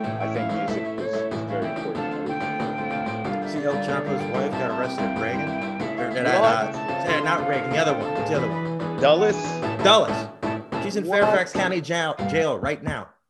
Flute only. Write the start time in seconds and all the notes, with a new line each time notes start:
Already playing: G5
0.36 F5
0.68 E5
0.99 C#5
1.48 F5
1.63 G5
1.97 A5
2.29 G5
3.27 F5
3.45 E5
3.57 D5
4.06 F5
4.20 G5
4.52 A5
4.71 A5
4.84 G5
5.81 E5
5.98 F5
6.11 E5
6.60 G5
6.74 A5
7.08 C6
7.25 C6
7.41 F5
7.90 G5
8.04 A5
8.37 B5
8.54 B5
9.17 F#5
9.32 G#5
9.64 A5
9.82 A5
10.10 A5
10.45 A5
10.73 A5
11.22 A5
11.56 A5
12.20 F5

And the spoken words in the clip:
I think music is is very important in everything we do. You see, El Chapo's wife got arrested at Reagan. Or, uh, uh, not Reagan. The other one. What's the other one? Dulles. Dulles. She's in what? Fairfax County jail, jail right now.